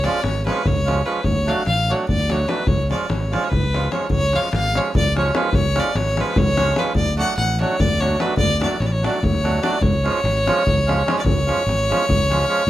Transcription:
0.04 F3 G#3 C#4 F4 D5, davul high
0.23 G#1 C#5, davul high
0.35 davul high
0.46 F3 G#3 C#4 F4 B4, davul high
0.57 davul high
0.66 C#2 C#5, davul low
0.77 davul high
0.85 F3 G#3 C#4 F4, davul high
1.05 F3 G#3 C#4 F4 B4
1.15 davul high
1.24 D2 C#5, davul low
1.46 F#3 A3 D4 F#4 F5, davul high
1.66 A1 F5, davul high
1.77 davul high
1.89 F#3 A3 D4 F#4 C#5
1.99 davul high
2.09 D2 D5, davul low
2.20 davul high
2.29 F#3 A3 D4 F#4 C#5, davul high
2.48 F#3 A3 D4 F#4 B4, davul high
2.59 davul high
2.67 C#2 C#5, davul low
2.79 davul high
2.89 F3 G#3 C#4 F4 D5, davul high
3.01 davul high
3.09 G#1 C#5, davul high
3.22 davul high
3.31 F3 G#3 C#4 F4 D5, davul high
3.43 C#5, davul high
3.50 C#2 B4, davul low
3.64 davul high
3.73 F3 G#3 C#4 F4, davul high
3.83 davul high
3.91 F3 G#3 C#4 F4 C#5, davul high
4.10 C#2 C#5, davul low
4.33 F3 G#3 C#4 F4 F5, davul high
4.53 G#1 F5, davul high
4.64 davul high
4.74 F3 G#3 C#4 F4 C#5, davul high
4.85 davul high
4.95 C#2 D5, davul low
5.07 davul high
5.15 F3 G#3 C#4 F4 C#5, davul high
5.33 F3 G#3 C#4 F4 B4, davul high
5.45 davul high
5.53 C#2 C#5, davul low
5.75 F3 G#3 C#4 F4 D5, davul high
5.95 G#1 C#5, davul high
6.07 davul high
6.17 F3 G#3 C#4 F4 B4, davul high
6.27 davul high
6.36 C#2 C#5, davul low
6.47 davul high
6.57 F3 G#3 C#4 F4, davul high
6.76 F3 G#3 C#4 F4 B4, davul high
6.86 davul high
6.95 D2 D5, davul low
7.16 F#3 A3 D4 F#4 F#5, davul high
7.37 A1 F#5, davul high
7.49 davul high
7.59 F#3 A3 D4 F#4 C#5, davul high
7.71 davul high
7.79 D2 D5, davul low
7.92 davul high
8.00 F#3 A3 D4 F#4 C#5, davul high
8.17 F#3 A3 D4 F#4 B4, davul high
8.30 davul high
8.37 D2 D5, davul low
8.51 davul high
8.60 F#3 A3 D4 F#4 D5, davul high
8.71 davul high
8.80 A1 C#5, davul high
8.86 D5
8.92 C#5
9.02 F#3 A3 D4 F#4 D5, davul high
9.23 D2 C#5, davul low
9.34 davul high
9.43 F#3 A3 D4 F#4, davul high
9.54 davul high
9.61 F#3 A3 D4 F#4 D5, davul high
9.73 davul high
9.81 C#2 C#5, davul low
10.04 F3 G#3 C#4 F4, davul high
10.24 G#1, davul high
10.37 davul high
10.46 F3 G#3 C#4 F4, davul high
10.67 C#2, davul low
10.78 davul high
10.86 F3 G#3 C#4 F4, davul high
11.06 F3 G#3 C#4 F4, davul high
11.19 D5
11.24 C#2 C#5, davul low
11.46 F3 G#3 C#4 F4, davul high
11.66 G#1, davul high
11.89 F3 G#3 C#4 F4, davul high
12.01 davul high
12.09 C#2, davul low
12.22 davul high
12.29 F3 G#3 C#4 F4, davul high
12.47 F3 G#3 C#4 F4
12.58 davul high

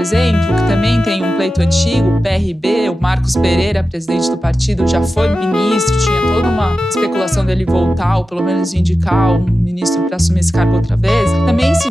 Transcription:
Already playing: E4
0.13 E2 E4
0.33 E4
0.49 A1 C#4 E4 F#4 A4
0.69 E4
0.85 A1
1.06 E4
1.20 C#4 E4 A4
1.42 C#4
1.57 E2 C#4
1.92 A1 C#4 E4 A4
2.30 E1
2.64 B3 E4 G#4
3.02 B1
3.35 E1 B3 E4 G#4
3.71 E1
4.08 B3 E4 G#4
4.44 B1
4.79 E1 B3 E4 G#4
5.16 E1 D4
5.34 F#4
5.51 B3 E4 G#4
5.71 A4
5.87 B1
6.06 G#4
6.22 E1 B3 E4 G#4
6.43 F#4
6.60 E1 G#4
6.78 A4
6.95 B3 E4 G#4
7.14 E4
7.32 B1
7.67 E1 B3 E4 G#4
8.04 A1
8.38 C#4 E4 A4
8.76 E2
9.11 A1 C#4 E4 A4
9.47 A1
9.82 C#4 E4 A4
10.19 E2
10.54 A1 C#4 E4 A4
10.89 A1
11.08 C#5
11.25 E2 C#4 E4 A4
11.62 E2 E5
11.81 C#5

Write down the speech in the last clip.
exemplo, que também tem um pleito antigo, o PRB, o Marcos Pereira, presidente do partido, já foi ministro, tinha toda uma especulação dele voltar, ou pelo menos indicar um ministro para assumir esse cargo outra vez. Também se